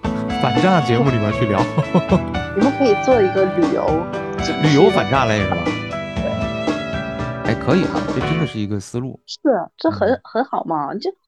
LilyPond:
<<
  \new Staff \with { instrumentName = "Violin" } { \time 4/4 \key d \major \tempo 4 = 118 r8 fis''4. e''8 cis''4 e''8 | e''8 fis''8 g''2~ g''8 r8 | r8 fis''4. e''8 d''4 e''8~ | e''2. r4 |
d''8 r2. r8 | }
  \new Staff \with { instrumentName = "Clean electric guitar" } { \time 4/4 \key d \major a8 e'8 a'8 cis''8 e'8 cis''8 a'8 e'8 | e8 d'8 g'8 d''8 d'8 d''8 g'8 g8 | g8 e'8 b'8 d''8 e'8 d''8 b'8 e'8 | a,8 g8 cis'8 g'8 g8 g'8 cis'8 g8 |
<d a b fis'>8 r2. r8 | }
  \new Staff \with { instrumentName = "Steel-string acoustic guitar" } { \time 4/4 \key d \major <a, e b cis' e'>8 <e b cis' e'>4 <e b cis' e'>4 <e b cis' e'>8 <e b cis' e'>8 <e b cis' e'>8 | <e, b, e g d' e'>8 <e g d' e'>4 <e g d' e'>4 <e g d' e'>8 <e g d' e'>8 <e g b e'>8 | <g, d e g b e'>8 <e g b e'>4 <e g b e'>4 <e g b e'>8 <e g b e'>8 <e g b e'>8 | <a, e g cis' e'>8 <e g cis' e'>4 <e g cis' e'>4 <e g cis' e'>8 <e g cis' e'>8 <e g cis' e'>8 |
<d a b fis'>8 r2. r8 | }
  \new Staff \with { instrumentName = "Fingered electric bass" } { \clef bass \time 4/4 \key d \major a,,4 g,,8 a,,4 b,,8 a,,8 fis,,8 | e,,4 a,,8 g,,8 a,,8 g,,4 g,,8~ | g,,4 g,,8 fis,,4 g,,8 a,,8 g,,8 | a,,4 g,,8 cis,8 b,,8 cis,4 cis,8 |
d,8 r2. r8 | }
  \new DrumStaff \with { instrumentName = "Drums" } \drummode { \time 4/4 <hh bd>8 <hh bd>8 <hh sn>8 hh8 <hh bd>8 <hh bd>8 <hh sn>8 hh8 | <hh bd>8 <hh bd>8 <hh sn>8 hh8 <hh bd>8 hh8 <hh sn>8 <hh bd>8 | hh8 <hh bd>8 <hh sn>8 hh8 <hh bd>8 <hh bd>8 <hh sn>8 hh8 | <hh bd>8 <hh bd>8 <hh sn>8 <hh bd>8 <bd sn>8 sn8 sn16 sn16 sn16 sn16 |
<cymc bd>4 r4 r4 r4 | }
>>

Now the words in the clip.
反诈节目里边去聊，你们可以做一个旅游旅游反诈类是吧？对嗯，哎，可以哈，这真的是一个思路。是，这很嗯很好嘛，这